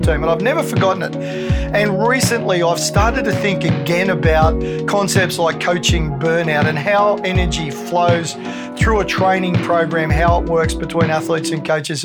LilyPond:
<<
  \new Staff \with { instrumentName = "Soft synth lead" } { \time 4/4 \key dis \minor \tempo 4 = 82 ais'4. cis''4. dis''8 dis''8 | cis''4 ais'4 ais'4. r8 | r1 | r1 | }
  \new Staff \with { instrumentName = "Clean electric guitar" } { \time 4/4 \key dis \minor <cis' dis' fis'>8 r16 <cis' dis' fis'>16 r8 <cis' dis' fis'>16 r16 <cis' dis' fis'>8. r4 r16 | <cis' dis' gis'>8 r16 <cis' dis' fis'>16 r8 <cis' dis' fis'>16 r16 <cis' dis' fis'>8. r8. <ais eis' fis' gis'>8~ | <ais eis' fis' gis'>8 r16 <ais eis' fis' ais'>16 r8 <ais eis' fis' gis'>16 r16 <ais eis' fis' gis'>8. r8. <b d' e' fis'>8~ | <b d' e' fis'>8 r16 <b d' e' fis'>16 r8 <b d' e' fis'>16 r16 <b d' e' a'>8. r4 r16 | }
  \new Staff \with { instrumentName = "Analog polysynth" } { \time 4/4 \key dis \minor <dis ais cis' fis'>4. <dis ais cis' fis'>2~ <dis ais cis' fis'>8 | <dis ais cis' fis'>4. <dis ais cis' fis'>2 r8 | <fis ais gis' eis''>4. <fis ais gis' eis''>2 r8 | <fis d' e' b'>4. <fis d' e' b'>2~ <fis d' e' b'>8 | }
  \new DrumStaff \with { instrumentName = "Drums" } \drummode { \time 4/4 <hh bd>8 hh16 hh16 <hh sn>16 hh16 hh16 hh16 <hh bd>16 hh16 hh16 hh16 <hh sn>8 hh16 hh16 | <hh bd>16 hh16 <hh sn>16 hh16 <hh sn>16 hh16 hh16 <hh bd>16 <hh bd>16 hh16 hh16 hh16 <hh sn>8 hh16 hh16 | <hh bd>8 hh16 hh16 <hh sn>16 hh16 hh16 hh16 <hh bd>16 hh16 hh16 hh16 <hh sn>8 hh16 hh16 | <hh bd>16 hh16 <hh sn>16 hh16 <hh sn>16 hh16 hh16 <hh bd>16 <hh bd>16 hh16 <hh bd>16 hh16 <hh sn>8 hh16 hh16 | }
>>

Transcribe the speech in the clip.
team. And I've never forgotten it. And recently I've started to think again about concepts like coaching burnout and how energy flows through a training program, how it works between athletes and coaches.